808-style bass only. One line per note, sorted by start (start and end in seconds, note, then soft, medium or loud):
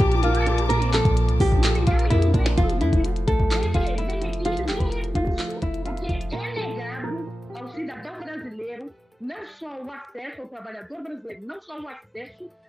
0.00 1.01 A#1 loud
1.05 1.30 A#1 loud
1.29 1.40 C2 loud
1.40 1.77 A#1 loud
1.75 1.87 C2 loud
1.87 2.10 A#1 loud
2.11 2.33 F2 loud
2.34 2.57 A#1 loud
2.58 2.82 F1 loud
2.81 2.92 F2 loud
2.93 3.26 F1 loud
3.28 3.64 A1 loud
3.63 3.74 F2 medium
3.75 4.58 F1 loud
4.57 4.70 C2 loud
4.68 4.80 F1 medium
4.80 5.14 F1 loud
5.15 5.38 F1 loud
5.62 6.07 F1 loud
6.09 6.32 F1 loud